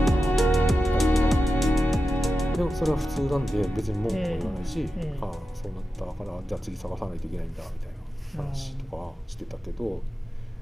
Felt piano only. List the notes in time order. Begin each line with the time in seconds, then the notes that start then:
Already playing: C#4 D#4
0.07 F#4
0.38 A#4
0.70 F#4
1.00 D#4
1.31 C#4
1.63 D#4
1.93 C#4
2.23 A#4
2.54 F#4
2.85 D#4
3.16 C#4
3.48 C#4
3.79 F#4
4.10 A#4
4.41 C#4
4.71 D#4
5.02 F#4
5.33 B4
5.64 F#4
5.95 D#4
6.26 C#4
6.57 D#4
6.87 C#4
7.18 B4
7.49 F#4
7.80 D#4
8.11 C#4
8.42 C#4
8.73 F#4
9.04 B4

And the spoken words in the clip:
あやってたよ。でもそれは普通なんで別に文句も言わないし、ああそうなったからじゃあ次探さないといけないんだみたいな話とかしてたけど